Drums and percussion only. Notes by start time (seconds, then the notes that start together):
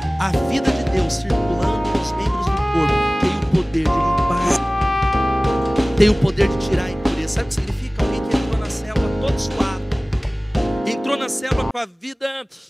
0.02 ride
0.34 kick, ride
0.54 ride
0.65 snare, hi-hat pedal, ride
0.87 kick
0.97 kick, snare, ride
1.30 kick, ride
1.62 kick, ride
1.84 snare
1.95 snare, hi-hat pedal, ride
2.26 kick, ride
2.47 kick, ride
2.57 ride
2.89 kick, ride
3.20 snare, hi-hat pedal, ride
3.42 kick
3.54 snare, ride
3.74 ride
3.86 kick, ride
4.18 kick, ride
4.37 snare, ride
4.50 snare, hi-hat pedal, ride
4.81 kick, ride
5.02 kick
5.12 ride
5.44 kick, snare, ride
5.65 ride
5.76 snare, hi-hat pedal, ride
5.97 kick
6.08 kick, snare, ride
6.29 ride
6.41 kick, ride
6.72 kick, ride
7.05 snare, hi-hat pedal, ride
7.36 kick, ride
7.57 kick
7.67 ride
7.99 kick, snare, ride
8.31 snare, hi-hat pedal, ride
8.53 kick
8.65 snare, ride
8.96 kick, ride
9.28 kick, ride
9.50 snare
9.60 snare, hi-hat pedal, ride
9.91 kick, ride
10.13 kick, ride
10.23 ride
10.55 kick, snare, ride
11.51 kick, ride